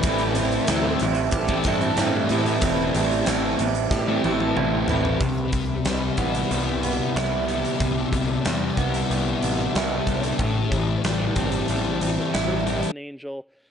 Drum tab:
HH |xxxxx-xxxxxxx-xx|x-xxx-xx--------|x-x-x-xxx-x-x-xx|x-x-x-xxx-x-x-xx|
SD |----o-------o---|----o---o-------|----o-------o---|----o-------o---|
T1 |----------------|----------oo----|----------------|----------------|
T2 |----------------|------------o---|----------------|----------------|
FT |----------------|--------------oo|----------------|----------------|
BD |o-------ooo-----|o-------o-------|o-o---o---------|o-o---o-------o-|

HH |x-x-x-xxx-x-x-xx|
SD |----o-------o---|
T1 |----------------|
T2 |----------------|
FT |----------------|
BD |o-o---o---------|